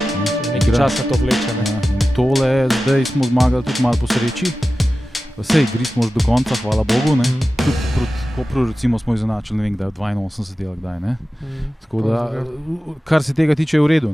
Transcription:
0.00 1.97 E3 medium
0.00 1.97 A3 medium
0.00 4.81 D4 medium
0.00 1.97 A4 medium
0.00 1.98 D5 medium
0.09 closed hi-hat soft
0.26 closed hi-hat medium
0.44 closed hi-hat soft
0.61 kick loud
0.61 closed hi-hat medium
0.88 snare soft
0.96 closed hi-hat medium
1.13 kick medium
1.13 closed hi-hat soft
1.31 snare loud
1.31 closed hi-hat medium
1.48 closed hi-hat soft
1.66 closed hi-hat medium
1.83 kick medium
1.83 closed hi-hat soft
2.01 kick loud
2.01 closed hi-hat medium
2.36 closed hi-hat medium
2.70 snare loud
2.70 closed hi-hat medium
2.88 closed hi-hat soft
3.05 closed hi-hat medium
3.23 closed hi-hat soft
3.40 kick loud
3.40 closed hi-hat medium
3.67 snare soft
3.75 closed hi-hat medium
3.93 kick medium
3.93 closed hi-hat soft
4.10 snare loud
4.10 closed hi-hat medium
4.28 closed hi-hat soft
4.45 closed hi-hat medium
4.63 kick medium
4.63 closed hi-hat soft
4.80 kick loud
4.80 closed hi-hat medium
5.15 closed hi-hat medium
5.50 snare loud
5.50 closed hi-hat medium
5.67 closed hi-hat soft
5.85 closed hi-hat medium
6.02 closed hi-hat soft
6.20 kick loud
6.20 closed hi-hat medium
6.37 closed hi-hat soft
6.46 snare soft
6.54 closed hi-hat medium
6.72 kick medium
6.72 closed hi-hat soft
6.89 snare loud
6.89 closed hi-hat medium
7.07 closed hi-hat soft
7.24 closed hi-hat medium
7.41 kick medium
7.41 closed hi-hat soft
7.59 snare loud
7.59 floor tom loud
7.59 crash medium
7.59 impact medium

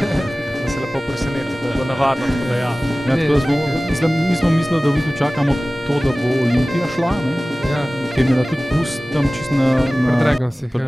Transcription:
0.00 10.38 A#2 medium
0.00 0.21 D5 loud
0.00 snare medium
0.14 concert bass drum medium
0.14 snare medium
0.21 0.28 D#5 medium
0.28 0.67 D5 loud
0.41 snare soft
0.54 snare medium
0.67 0.95 C5 medium
0.67 concert bass drum soft
0.67 snare medium
0.95 3.08 A#4 medium
0.95 snare soft
1.08 snare medium
1.21 concert bass drum medium
1.21 snare medium
1.35 snare medium
1.48 snare medium
1.62 snare medium
1.75 concert bass drum medium
1.75 snare medium
2.02 snare soft
2.15 snare medium
2.29 concert bass drum medium
2.29 snare medium
2.55 snare soft
2.69 snare medium
2.82 concert bass drum soft
2.82 snare medium
2.95 snare soft
3.08 3.35 D5 medium
3.08 snare medium
3.22 snare soft
3.35 3.45 D#5 loud
3.35 concert bass drum medium
3.35 snare loud
3.45 3.49 G5 loud
3.49 3.89 F5 loud
3.49 snare soft
3.62 snare soft
3.76 snare medium
3.89 4.02 D5 loud
3.89 concert bass drum medium
3.89 snare loud
4.02 4.42 F5 loud
4.16 snare soft
4.29 snare medium
4.42 4.95 D#5 loud
4.42 concert bass drum medium
4.42 snare loud
4.56 snare soft
4.83 snare medium
4.95 5.35 D5 loud
4.95 concert bass drum medium
4.95 snare medium
5.23 snare medium
5.35 5.43 C5 medium
5.43 5.48 D5 medium
5.48 6.02 A#4 medium
5.48 concert bass drum medium
5.48 snare loud
5.64 snare soft
5.90 snare medium
6.02 6.10 D5 medium
6.02 concert bass drum medium
6.02 snare loud
6.10 6.15 D#5 medium
6.15 6.50 D5 loud
6.15 snare medium
6.30 snare medium
6.44 snare medium
6.50 6.55 F5 loud
6.55 6.69 D5 loud
6.55 concert bass drum medium
6.55 snare medium
6.69 6.99 C5 loud
6.84 snare medium
6.99 7.09 C5 medium
6.99 7.03 D5 medium
7.09 7.63 A#4 medium
7.09 concert bass drum medium
7.09 snare loud
7.37 snare medium
7.51 snare medium
7.63 7.76 C5 loud
7.63 concert bass drum medium
7.63 snare loud
7.76 8.12 A#4 medium
7.76 snare soft
7.91 snare soft
8.04 snare medium
8.12 8.16 F5 medium
8.16 8.27 D5 medium
8.16 concert bass drum medium
8.16 snare loud
8.27 8.34 D#5 medium
8.27 8.31 F5 medium
8.34 8.45 D5 loud
8.45 8.49 F5 medium
8.45 snare soft
8.49 8.53 C5 medium
8.53 8.70 D5 loud
8.58 snare medium
8.70 8.83 D#5 loud
8.70 concert bass drum medium
8.70 snare loud
8.83 9.23 D5 medium
8.83 snare soft
8.98 snare soft
9.11 snare medium
9.23 9.73 C5 medium
9.23 concert bass drum medium
9.23 snare loud
9.52 snare medium
9.65 snare medium
9.73 9.77 D5 medium
9.77 9.87 A#4 medium
9.77 concert bass drum medium
9.77 snare loud
9.87 10.31 D5 medium
9.87 9.91 F5 medium
9.92 snare soft
10.18 snare medium
10.31 10.38 D#5 medium
10.31 concert bass drum medium
10.31 snare loud

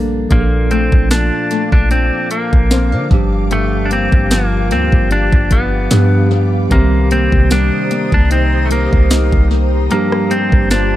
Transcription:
0.00 0.27 A#1 loud
0.00 0.31 G2 medium
0.00 0.28 F3 medium
0.00 1.10 F3 medium
0.00 0.31 G3 soft
0.00 0.31 A#3 soft
0.00 0.70 A#3 medium
0.00 0.32 D4 soft
0.00 1.90 D4 medium
0.00 0.32 A4 medium
0.30 0.90 A#1 loud
0.30 3.11 A#2 medium
0.30 3.06 F3 medium
0.30 3.07 A#3 medium
0.30 0.73 A#3 medium
0.30 3.08 D4 medium
0.30 6.67 F5 medium
0.30 3.08 A5 medium
0.30 6.67 D6 medium
0.30 kick loud
0.30 closed hi-hat medium
0.34 0.39 G#4 medium
0.40 3.12 A4 medium
0.70 1.49 A3 medium
0.70 1.08 C4 loud
0.70 closed hi-hat medium
0.92 1.31 A#1 loud
0.92 kick loud
1.10 3.54 F3 medium
1.10 1.69 D4 loud
1.10 snare loud
1.10 closed hi-hat medium
1.50 2.31 A3 medium
1.50 closed hi-hat medium
1.72 2.11 A#1 loud
1.72 1.91 D4 loud
1.72 kick loud
1.91 2.28 C4 loud
1.91 2.70 D4 medium
1.91 closed hi-hat medium
2.31 3.07 A#3 medium
2.31 closed hi-hat medium
2.53 2.94 A#1 loud
2.53 kick medium
2.71 2.92 C4 medium
2.71 snare loud
2.71 closed hi-hat medium
2.92 3.10 D3 medium
2.92 3.19 D4 medium
3.10 4.08 G1 loud
3.10 3.50 G2 medium
3.10 5.86 F3 medium
3.10 5.87 G3 medium
3.10 5.88 D4 medium
3.10 6.67 G4 medium
3.10 kick loud
3.14 5.88 G4 medium
3.51 5.90 G2 medium
3.51 3.86 A3 medium
3.51 closed hi-hat medium
3.85 3.91 D4 medium
3.91 4.70 A#3 medium
3.91 4.33 C4 medium
3.91 closed hi-hat medium
4.12 4.73 G1 loud
4.12 kick loud
4.31 6.00 F3 medium
4.31 4.69 A#3 medium
4.31 snare loud
4.31 closed hi-hat medium
4.71 4.92 D2 loud
4.71 5.51 A#3 medium
4.71 5.12 C4 loud
4.71 closed hi-hat medium
4.92 5.31 G1 loud
4.92 kick loud
5.11 5.99 D4 medium
5.11 5.53 D4 loud
5.11 closed hi-hat medium
5.33 5.89 G1 loud
5.33 kick loud
5.51 6.28 B3 loud
5.51 kick medium
5.51 closed hi-hat medium
5.91 6.68 G2 loud
5.91 6.80 G2 medium
5.91 6.71 F3 medium
5.91 6.69 G3 medium
5.91 6.71 B3 medium
5.91 6.72 D4 medium
5.91 6.72 G4 medium
5.91 snare loud
5.91 closed hi-hat medium
6.31 6.80 B3 medium
6.70 7.30 C2 loud
6.70 9.91 C3 medium
6.70 9.86 D#3 medium
6.70 9.87 G3 medium
6.70 9.87 A#3 medium
6.70 7.09 A#3 medium
6.70 9.88 C4 medium
6.70 10.96 G4 medium
6.70 9.87 C5 medium
6.70 10.96 A#5 medium
6.70 9.87 D#6 medium
6.70 kick loud
6.70 closed hi-hat medium
6.74 9.88 G4 medium
7.11 7.90 A#3 medium
7.11 7.51 C4 loud
7.11 closed hi-hat medium
7.32 7.71 C2 loud
7.32 kick loud
7.51 10.70 G3 medium
7.51 8.13 D4 loud
7.51 snare loud
7.51 closed hi-hat medium
7.91 8.71 A#3 medium
7.91 closed hi-hat medium
8.12 8.89 C2 loud
8.12 8.30 D4 loud
8.12 kick loud
8.31 8.66 C4 loud
8.31 9.10 D#4 medium
8.31 closed hi-hat medium
8.66 8.71 A3 medium
8.71 9.50 A#3 medium
8.71 9.47 A#3 medium
8.71 closed hi-hat medium
8.93 9.31 C2 loud
8.93 kick loud
9.11 9.99 D#4 medium
9.11 snare loud
9.11 closed hi-hat medium
9.32 9.89 C2 medium
9.32 kick loud
9.51 10.30 A#3 medium
9.90 10.96 G2 medium
9.90 10.96 F3 medium
9.90 10.96 G3 medium
9.90 10.32 A#3 medium
9.90 10.96 A#3 medium
9.90 10.96 D4 medium
9.90 10.96 F5 medium
9.90 10.96 D6 medium
9.90 closed hi-hat medium
9.94 10.96 G4 medium
10.12 cross-stick loud
10.31 10.96 A#3 medium
10.31 10.71 C4 loud
10.31 closed hi-hat medium
10.52 10.96 G1 loud
10.52 kick loud
10.71 10.96 F3 medium
10.71 10.96 D4 loud
10.71 snare loud
10.71 closed hi-hat medium

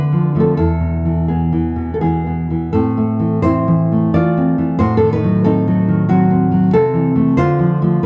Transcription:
0.00 0.56 D3 medium
0.00 0.35 D4 medium
0.00 0.38 B4 loud
0.12 0.34 F3 medium
0.35 0.55 F3 medium
0.35 0.56 A3 medium
0.40 0.57 C4 medium
0.40 0.56 A4 medium
0.57 2.67 E2 medium
0.57 1.25 E4 medium
0.57 1.26 A4 loud
0.80 1.75 B2 medium
1.05 1.51 E3 medium
1.28 1.89 B3 medium
1.28 1.90 G#4 medium
1.52 2.01 E3 medium
1.76 2.71 B2 medium
1.94 2.00 A4 medium
2.01 2.49 E3 medium
2.01 2.25 B3 medium
2.01 2.69 G#4 medium
2.26 2.73 B3 medium
2.50 2.73 E3 medium
2.73 4.14 A2 medium
2.73 3.40 C4 medium
2.73 3.40 A4 loud
2.97 3.43 A3 medium
3.19 3.67 E3 medium
3.42 4.36 C4 medium
3.42 4.09 E4 medium
3.42 4.09 C5 loud
3.68 4.13 E3 medium
3.92 4.80 A3 medium
4.14 4.57 E3 medium
4.14 4.76 F4 medium
4.14 4.76 D5 loud
4.37 4.80 C4 medium
4.58 4.79 E3 medium
4.79 6.70 A2 loud
4.79 4.94 F#4 loud
4.79 4.95 C5 loud
4.97 5.12 D4 medium
4.97 5.12 A4 loud
5.03 5.87 D#3 medium
5.13 5.44 D#4 medium
5.13 5.43 B4 loud
5.24 5.66 F#3 medium
5.44 6.08 C4 medium
5.44 6.06 D#4 medium
5.44 6.06 A4 loud
5.67 6.08 F#3 medium
5.88 6.73 D#3 medium
6.09 6.50 F#3 medium
6.09 6.29 C4 medium
6.09 6.70 F#4 loud
6.30 6.73 C4 medium
6.51 6.73 F#3 medium
6.73 7.36 C3 medium
6.73 7.34 C4 medium
6.73 7.35 A4 loud
6.94 7.14 E3 medium
7.15 7.35 E3 medium
7.15 7.35 A3 medium
7.37 8.02 D3 medium
7.37 8.00 F4 medium
7.37 8.01 C5 loud
7.59 7.81 F3 medium
7.82 8.02 F3 medium
7.82 8.01 A3 medium

